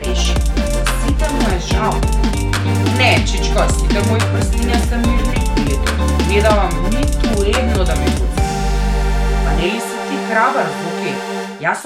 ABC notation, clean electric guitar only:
X:1
M:4/4
L:1/16
Q:"Swing 16ths" 1/4=144
K:Gm
V:1 name="Clean electric guitar"
[Dd] z [Dd]2 z [Dd]2 z [Cc]2 z [A,A]4 z | [B,B]2 z [A,A]2 z [B,B]2 z [B,B]2 [A,A]3 z [B,B]- | [B,B] z [Cc]2 z [B,B]2 z [Dd]2 z [B,B]4 z | [Cc]2 z [A,A]2 z [Cc]2 z [Cc]2 [A,A]3 z [Cc]- |
[Cc] z [Dd]2 z [Dd]2 z [^F^f]2 z [Ff]4 z | g16- | g16 |]